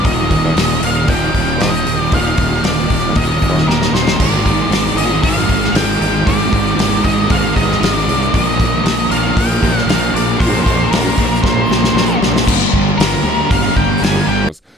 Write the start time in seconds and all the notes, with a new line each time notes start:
0.03 D#1 D#2 A#2 D#5, kick, open hi-hat
0.07 D#3
0.29 A#2 D#3, kick, open hi-hat
0.55 D#1 D#2 A#2 D#3, snare, open hi-hat
0.81 D#1 A#2 D#3 F5, open hi-hat
1.07 D#1 D#2 A#2 D#3 G5, kick, open hi-hat
1.33 D#1 A#2 D#3, kick, open hi-hat
1.58 D#1 D#2 A#2 D#3 D#5, snare, open hi-hat
1.87 D#1, open hi-hat
2.01 D5
2.11 D#1 D#2 A#2 D#3, kick, open hi-hat
2.15 F5
2.37 D#1 A#2 D#3, kick, open hi-hat
2.62 D#1 D#2 A#2 D#3 D5, snare, open hi-hat
2.88 D#1 A#2 D#3, kick, open hi-hat
3.14 D#1 D#2 A#2 D#3 D#5, kick, open hi-hat
3.40 D#1 A#2 D#3, kick, open hi-hat
3.58 snare
3.67 D#1 D#2 A#2 D#3 A#4, snare
3.82 snare
3.93 D#1 C5, snare
4.08 snare
4.17 G#1 G#2 D#3 G#3 D5, kick, open hi-hat, crash
4.44 D#3 G#3, kick, open hi-hat
4.69 G#1 G#2 D#3, snare, open hi-hat
4.74 G#3
4.95 G#1 G#3 D#5, open hi-hat
4.99 D#3
5.22 G#1 G#2 D#3 G#3 F5, kick, open hi-hat
5.47 G#1 D#3 G#3, kick, open hi-hat
5.64 snare
5.73 G#1 G#2 D#3 G5, snare, open hi-hat
5.77 G#3
6.01 G#1, open hi-hat
6.25 G#1 G#2 D#3 G#3 D5, kick, open hi-hat
6.51 G#1 D#3 G#3, kick, open hi-hat
6.77 G#1 G#2 D#3 G#3, snare, open hi-hat
7.03 G#1 D#3 G#3 D#5, kick, open hi-hat
7.29 G#1 G#2 D#3 G#3 F5, kick, open hi-hat
7.53 G#1 G#3 D#5, kick
7.57 D#3, open hi-hat
7.71 snare
7.80 G#1 G#2 D#3 G#3 D#5, snare, open hi-hat
7.92 D5
8.08 C2, open hi-hat
8.32 A#1 A#2 F3 A#3 D5, kick, open hi-hat
8.46 D#5
8.57 A#3, kick, open hi-hat
8.62 F3
8.84 A#1 A#2 F3 A#3, snare, open hi-hat
9.10 A#1 F3 A#3 F5, open hi-hat
9.36 A#1 A#2 F3 A#3 G5, kick, open hi-hat
9.62 A#1 F3 A#3, kick, open hi-hat
9.78 F5, snare
9.86 A#1 A#2 F3 F5, open hi-hat
9.90 A#3, snare
10.13 A#1 D5, open hi-hat
10.39 A#1 A#2 F3 A#3 C5, kick, open hi-hat
10.64 A#1 F3 A#3 C5, kick, open hi-hat
10.90 A#1 A#2 F3 A#3 A#4, snare, open hi-hat
11.16 A#1 F3 A#3, kick, open hi-hat
11.41 A#1 A#2 F3 A#3 C5, kick
11.45 snare
11.68 A#1 F3 A#3, snare
11.84 snare
11.94 A#1 A#2 F3 A#3, snare
12.21 A#1, snare
12.36 snare
12.45 G1 G2 D3 G3, kick, crash
12.71 G1 D3 G3, kick
12.97 G1 G2 D3 G3 A#4, snare, open hi-hat
13.23 D2 D3 G3
13.49 G1 G2 D3 G3 F5, kick, open hi-hat
13.75 G1 D3 G3 G5, kick
14.00 G1 G2 D3 G3 G#5, open hi-hat
14.05 snare
14.26 G1 D3 G3 G5